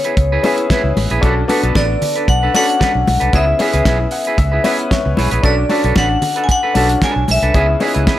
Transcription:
Already playing: B3 C#4 E4 G#4 C#5
0.04 E4 G#4 B4, closed hi-hat
0.17 C#2, muted clean electric guitar stroke, kick, closed hi-hat
0.32 E4 G#4 B4
0.43 B3 C#4 E4 G#4 B4 E5, open hi-hat, muted conga
0.58 muted clean electric guitar stroke, closed hi-hat
0.70 E4 G#4 B4, kick, snare, closed hi-hat, high conga
0.84 C#2, muted clean electric guitar stroke
0.97 A1, muted clean electric guitar stroke, open hi-hat, high conga
1.10 A#1 E4 G#4 B4, closed hi-hat
1.21 B1 C#4 D4 F#4 A4, kick, closed hi-hat, muted conga
1.25 B4
1.37 muted clean electric guitar stroke
1.48 B3 D4 F#4 A4 B4, open hi-hat, muted conga
1.63 B1 D4 A4 B4, closed hi-hat
1.75 A1 D4 A4 B4 D5, kick, snare, closed hi-hat, high conga
1.88 muted clean electric guitar stroke
2.02 muted clean electric guitar stroke, open hi-hat, low conga
2.15 D4 A4 B4, closed hi-hat
2.28 B1 F#5, muted clean electric guitar stroke, kick, closed hi-hat
2.43 D4 A4 B4
2.54 C#4 D4 F#4 A4 B4 F#5, open hi-hat, muted conga
2.68 muted clean electric guitar stroke, closed hi-hat
2.79 D4 A4 B4, kick, snare, closed hi-hat, high conga
2.95 B1, muted clean electric guitar stroke
3.07 B1, muted clean electric guitar stroke, open hi-hat, high conga
3.20 C2 D4 A4 B4, closed hi-hat
3.33 C#2 B3 C#4 E4 G#4 B4 E5, kick, closed hi-hat, muted conga
3.47 muted clean electric guitar stroke
3.59 B3 C#4 E4 G#4 B4, open hi-hat, muted conga
3.73 C#2 E4 G#4 B4, closed hi-hat
3.85 B1 E4 G#4 B4, kick, snare, closed hi-hat, high conga
4.00 muted clean electric guitar stroke
4.11 F#5, muted clean electric guitar stroke, open hi-hat
4.25 G#4 B4, closed hi-hat
4.29 E4
4.38 C#2 E5, muted clean electric guitar stroke, kick, closed hi-hat
4.52 E4 G#4 B4
4.64 B3 C#4 E4 G#4 B4, open hi-hat, muted conga
4.79 muted clean electric guitar stroke, closed hi-hat
4.91 C#5, muted clean electric guitar stroke, kick, snare, closed hi-hat, high conga
5.05 C#2, muted clean electric guitar stroke
5.17 B1 E4 G#4 B4 C#5, open hi-hat, high conga
5.31 A#1 E4 G#4 B4, closed hi-hat
5.43 B1 C#4 D4 F#4 A4 B4 D5, kick, closed hi-hat
5.58 muted clean electric guitar stroke
5.69 C#4 D4 F#4 A4 B4, open hi-hat, muted conga
5.84 B1 D4 A4 B4, closed hi-hat
5.95 A1 D4 A4 B4 F#5, kick, snare, closed hi-hat, high conga
6.11 muted clean electric guitar stroke
6.22 muted clean electric guitar stroke, open hi-hat, low conga
6.36 D4 A4 B4, closed hi-hat
6.44 G#5
6.49 F#5, muted clean electric guitar stroke, kick, closed hi-hat
6.63 D4 A4 B4
6.74 B1 C#4 D4 F#4 A4 B4, open hi-hat, muted conga
6.89 muted clean electric guitar stroke, closed hi-hat
7.02 D4 A4 B4 G#5, kick, snare, closed hi-hat, high conga
7.16 B1, muted clean electric guitar stroke
7.28 B1 E5, muted clean electric guitar stroke, open hi-hat, high conga
7.42 C2 D4 A4 B4, closed hi-hat
7.54 C#2 B3 C#4 E4 G#4 B4, kick, closed hi-hat
7.69 muted clean electric guitar stroke
7.80 B3 C#4 D#4 E4 G#4 B4, open hi-hat, muted conga
7.87 E4
7.94 C#2 E4 G#4 B4, closed hi-hat
8.07 E4 G#4 B4, kick, snare, closed hi-hat, high conga

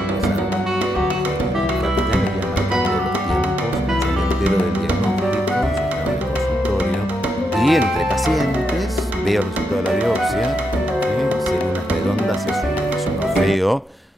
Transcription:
Already playing: G2
0.08 G3 G4 B4, high bongo, high conga, low timbale
0.22 G2, high bongo, low bongo, high conga, low timbale, claves
0.38 F#3 F#4 F#5, low timbale
0.52 F#3 F#4 F#5, high bongo, high conga, high timbale
0.66 F#4, high bongo, high conga
0.81 B3 B4 D5, high bongo, high conga, high timbale, low timbale, claves
0.95 D2 F#3 F#4 G4 F#5, high bongo, high conga
1.10 F#4, high bongo, high conga, high timbale
1.25 B3 B4 D5, high bongo, high conga, high timbale, claves
1.40 C2, high bongo, low bongo, high conga, low timbale
1.54 E3 E4 G4 E5, high conga
1.69 F#4, high bongo, high timbale, claves
1.83 G3 E4 G4 B4, high bongo, high conga
1.97 high bongo, high conga, high timbale, low timbale
2.12 G2 G3 G4 B4, high bongo, high conga, low conga, high timbale, claves
2.27 high bongo, high conga
2.41 G3 G4 B4, high bongo, high conga, high timbale
2.56 G2, high bongo, low bongo, high conga, high timbale, low timbale, claves
2.70 F#3 F#4 B4 F#5, high conga, high timbale
2.85 F#3 F#4 A4 F#5, high bongo, high conga, high timbale
2.99 G4, high bongo, high conga
3.15 B3 B4 D5, high bongo, high conga, high timbale, low timbale, claves
3.29 D2 F#3 F#4 F#5, high bongo, high conga
3.44 high bongo, high conga, high timbale
3.58 B3 B4 D5, high bongo, high conga, high timbale, claves
3.72 C2, high bongo, low bongo, high conga, low timbale
3.87 E3 E4 B4 E5, high conga
4.02 A4, high bongo, high conga, high timbale, claves
4.16 G3 G4 B4, high bongo, high conga
4.31 high bongo, high conga, high timbale, low timbale
4.45 G2 G3 G4 B4, high bongo, high conga, low conga, high timbale, claves
4.60 high bongo, high conga
4.75 G3 G4 B4, high bongo, high conga, high timbale
4.89 G2, high bongo, low bongo, high conga, high timbale, low timbale, claves
5.04 F#3 F#4 F#5, high conga, high timbale
5.18 F#3 G3 G4 D5, high bongo, high conga, high timbale
5.33 high conga, high timbale
5.47 B3 B4 F#5, high bongo, high conga, high timbale, low timbale, claves
5.62 D2 G3 D4 D5 E5, high bongo
5.77 high bongo, high conga, high timbale
5.91 B3 B4, high bongo, high conga, high timbale, claves
6.06 C2 F#3 D5, high bongo, low bongo, high conga, low timbale
6.21 E3 G4 C5 G5, high bongo, high timbale
6.35 high bongo, high conga, high timbale, claves
6.50 A#3 A#4, high conga
6.65 high bongo, high conga, high timbale, low timbale
6.79 G2 G3 G4, high bongo, high conga, high timbale, claves
6.94 high bongo, high conga
7.09 A#3 A#4, high bongo, high conga, high timbale
7.23 F2, high bongo, low bongo, high conga, high timbale, low timbale, claves
7.38 C4 C5, high bongo, high conga
7.52 F3 C4 F4 A5, high bongo, high conga, high timbale
7.66 C4 G5, high conga, high timbale
7.82 A3 A4, high bongo, high conga, high timbale, low timbale, claves
7.95 C2 C4 C5 A5, high bongo
8.11 high bongo, high conga, high timbale
8.24 A3 A4 F5, high bongo, high conga, high timbale, claves
8.38 B1 A3 E5, high bongo, low bongo, high conga, low timbale
8.53 F#3 F#4 D#5 F#5, high bongo, high conga, high timbale
8.69 high bongo, high conga, high timbale, claves
8.84 A3 A4, high conga
8.98 high bongo, high conga, high timbale, low timbale
9.12 F#2 F#3 F#4, high bongo, high conga, high timbale, claves
9.27 high bongo, high conga
9.42 A3 A4, high bongo, high conga, high timbale
9.56 E2, high bongo, low bongo, high conga, high timbale, low timbale, claves
9.71 D4 D5, high bongo, high conga
9.86 F#3 G3 G4 D5, high bongo, high conga, high timbale
10.01 G3 E5, high conga, high timbale
10.15 B3 B4 F#5, high bongo, high conga, high timbale, low timbale, claves
10.29 B1 G3 D4 D5 E5, high bongo
10.44 high bongo, high conga, high timbale
10.59 B3 B4, high bongo, high conga, high timbale, claves
10.73 D2 F#3 D5, high bongo, low bongo, high conga, low timbale
10.87 F#3 F#4 C5 F#5, high bongo, high timbale
11.02 high bongo, high conga, high timbale, claves
11.17 A3 A4, high conga
11.31 high bongo, high conga, high timbale, low timbale
11.46 F#2 F#3 F#4, high bongo, high conga, high timbale, claves
11.61 high bongo, high conga
11.75 A3 A4, high bongo, high conga, high timbale
11.90 G2, high bongo, low bongo, high conga, high timbale, low timbale, claves
12.04 D4 D5, high bongo, high conga
12.19 F#3 G3 G4 D5, high bongo, high conga, high timbale
12.33 G3 E5, high conga, high timbale
12.46 B3 B4 F#5, high bongo, high conga, high timbale, low timbale, claves
12.62 D2 F#3 D4 D5, high bongo
12.77 high bongo, high conga, high timbale
12.92 B3 B4, high bongo, high conga, high timbale, claves
13.06 G1, high bongo, low bongo, high conga, low timbale
13.20 G3 G4 E5 G5, high bongo, high timbale
13.35 G1 G3 D4 F#4 G4 D5, low bongo, low conga, high timbale, claves

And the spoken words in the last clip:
Santi. Santi fue el, capitán el que iba marcando los tiempos. Yo me entero del diagnóstico, yo estaba en el consultorio, y entre pacientes veo el resultado de la biopsia, ¿sí? células redondas y azules. Me sonó feo,